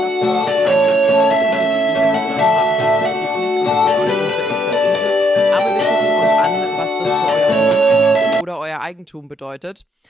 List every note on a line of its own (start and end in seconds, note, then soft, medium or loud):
0.00 0.22 D4 soft
0.00 0.22 F#4 soft
0.00 0.22 A4 medium
0.00 0.49 F#5 loud
0.21 0.44 D3 medium
0.21 0.42 A3 medium
0.21 0.43 D4 medium
0.21 0.45 F#4 medium
0.21 0.45 A4 loud
0.43 0.55 A3 medium
0.43 0.56 D4 medium
0.43 0.56 F#4 medium
0.43 0.53 A4 medium
0.48 0.67 D5 medium
0.55 0.67 D4 soft
0.55 0.66 F#4 soft
0.55 0.66 A4 medium
0.65 0.87 A2 medium
0.65 0.88 E3 medium
0.65 0.86 A3 medium
0.65 0.87 C#4 medium
0.65 0.88 E4 medium
0.65 0.89 A4 medium
0.65 0.88 C#5 medium
0.87 1.07 A3 medium
0.87 1.08 C#4 medium
0.87 1.08 E4 medium
0.87 1.08 A4 medium
0.87 1.31 C#5 loud
1.08 1.30 A2 medium
1.08 1.30 E3 medium
1.08 1.27 A3 medium
1.08 1.30 C#4 medium
1.08 1.30 E4 medium
1.08 1.31 A4 medium
1.29 1.41 A3 medium
1.29 1.42 C#4 medium
1.29 1.40 E4 medium
1.29 1.40 A4 medium
1.29 1.52 E5 medium
1.41 1.50 A3 soft
1.41 1.52 C#4 medium
1.41 1.52 E4 medium
1.41 1.52 A4 medium
1.51 1.62 A3 medium
1.51 1.63 C#4 medium
1.51 1.62 E4 medium
1.51 1.60 A4 medium
1.51 2.19 E5 loud
1.62 1.94 A3 soft
1.62 1.94 C#4 medium
1.62 1.94 E4 medium
1.62 1.94 A4 medium
1.94 2.16 A2 medium
1.94 2.16 E3 medium
1.94 2.12 A3 medium
1.94 2.13 C#4 medium
1.94 2.14 E4 medium
1.94 2.15 A4 medium
2.13 2.26 A3 medium
2.13 2.26 C#4 medium
2.13 2.24 E4 medium
2.13 2.23 A4 medium
2.13 2.37 F#5 loud
2.25 2.36 A3 soft
2.25 2.37 C#4 soft
2.25 2.37 E4 medium
2.25 2.36 A4 medium
2.37 2.58 A2 medium
2.37 2.58 D3 medium
2.37 2.56 A3 medium
2.37 2.57 D4 medium
2.37 2.59 F#4 medium
2.37 2.59 A4 medium
2.37 3.04 E5 loud
2.57 2.77 A3 medium
2.57 2.78 D4 medium
2.57 2.79 F#4 medium
2.57 2.79 A4 medium
2.78 3.00 A2 medium
2.78 3.01 D3 medium
2.78 2.98 A3 medium
2.78 2.99 D4 medium
2.78 3.00 F#4 medium
2.78 3.00 A4 medium
2.99 3.11 A3 medium
2.99 3.12 D4 medium
2.99 3.11 F#4 medium
2.99 3.10 A4 medium
3.06 3.91 F#5 medium
3.11 3.21 A3 soft
3.11 3.23 D4 soft
3.11 3.23 F#4 medium
3.11 3.22 A4 medium
3.22 3.33 A3 medium
3.22 3.34 D4 medium
3.22 3.33 F#4 medium
3.22 3.32 A4 medium
3.33 3.64 A3 soft
3.33 3.65 D4 soft
3.33 3.65 F#4 medium
3.33 3.65 A4 medium
3.64 3.86 A2 medium
3.64 3.87 D3 medium
3.64 3.84 A3 medium
3.64 3.87 D4 medium
3.64 3.87 F#4 medium
3.64 3.88 A4 medium
3.86 3.97 A3 medium
3.86 3.96 D4 medium
3.86 3.95 F#4 medium
3.86 4.09 D5 medium
3.90 3.95 A4 medium
3.96 4.05 A3 soft
3.96 4.05 D4 medium
3.96 4.07 F#4 medium
3.96 4.06 A4 medium
4.06 4.28 G3 medium
4.06 4.25 B3 medium
4.06 4.26 D4 medium
4.06 4.27 G4 medium
4.06 4.27 A4 medium
4.06 4.28 B4 medium
4.26 4.49 B3 medium
4.26 4.49 D4 medium
4.26 4.50 G4 medium
4.26 4.50 A4 medium
4.26 4.69 B4 medium
4.49 4.71 G3 medium
4.49 4.70 B3 medium
4.49 4.70 D4 medium
4.49 4.72 G4 medium
4.49 4.72 A4 medium
4.71 4.82 B3 medium
4.71 4.82 D4 medium
4.71 4.83 G4 medium
4.71 4.81 A4 medium
4.71 4.94 D5 medium
4.82 4.92 D4 soft
4.82 4.93 G4 medium
4.82 4.93 A4 medium
4.92 5.03 B3 medium
4.92 5.04 D4 medium
4.92 5.04 G4 medium
4.92 5.02 A4 medium
4.92 5.60 D5 medium
5.03 5.35 D4 soft
5.03 5.36 G4 soft
5.03 5.35 A4 medium
5.36 5.57 G3 medium
5.36 5.54 B3 medium
5.36 5.56 D4 medium
5.36 5.57 G4 medium
5.36 5.57 A4 medium
5.55 5.67 B3 medium
5.55 5.68 D4 medium
5.55 5.68 G4 medium
5.55 5.66 A4 medium
5.60 5.80 G5 medium
5.68 5.79 D4 soft
5.68 5.79 G4 soft
5.68 5.78 A4 medium
5.79 6.00 D3 medium
5.79 5.99 A3 medium
5.79 6.00 D4 medium
5.79 6.01 F#4 medium
5.79 6.01 A4 medium
5.79 6.39 E5 medium
6.00 6.21 A3 medium
6.00 6.21 D4 medium
6.00 6.21 F#4 medium
6.00 6.21 A4 medium
6.21 6.42 D3 medium
6.21 6.40 A3 medium
6.21 6.42 D4 medium
6.21 6.43 F#4 medium
6.21 6.43 A4 medium
6.42 6.53 A3 medium
6.42 6.53 D4 medium
6.42 6.54 F#4 medium
6.42 6.53 A4 medium
6.42 7.31 F#5 medium
6.54 6.64 D4 soft
6.54 6.64 F#4 soft
6.54 6.64 A4 medium
6.63 6.74 A3 medium
6.63 6.75 D4 medium
6.63 6.74 F#4 medium
6.63 6.72 A4 medium
6.73 7.05 F#4 medium
6.73 7.06 A4 medium
6.77 7.04 D4 soft
7.04 7.27 D3 medium
7.04 7.26 A3 medium
7.04 7.26 D4 medium
7.04 7.27 F#4 loud
7.04 7.28 A4 loud
7.27 7.38 A3 medium
7.27 7.38 D4 medium
7.27 7.37 F#4 medium
7.27 7.35 A4 medium
7.27 7.50 D5 medium
7.36 7.49 D4 soft
7.36 7.49 F#4 soft
7.36 7.48 A4 medium
7.48 7.70 A2 medium
7.48 7.70 E3 medium
7.48 7.67 A3 medium
7.48 7.68 C#4 medium
7.48 7.70 E4 medium
7.48 7.70 A4 medium
7.52 7.71 C#5 medium
7.68 7.90 A3 medium
7.68 7.90 C#4 medium
7.68 7.91 E4 medium
7.68 7.90 A4 medium
7.68 8.11 C#5 medium
7.89 8.12 A2 medium
7.89 8.12 E3 medium
7.89 8.10 A3 medium
7.89 8.11 C#4 medium
7.89 8.12 E4 medium
7.89 8.13 A4 medium
8.11 8.23 A3 medium
8.11 8.23 C#4 medium
8.11 8.22 E4 medium
8.11 8.20 A4 medium
8.15 8.32 E5 medium
8.21 8.33 C#4 medium
8.21 8.33 E4 medium
8.21 8.33 A4 medium
8.26 8.31 A3 soft
8.32 8.41 A3 medium
8.32 8.41 C#4 medium
8.32 8.41 E4 medium
8.32 8.41 A4 medium
8.32 8.41 E5 medium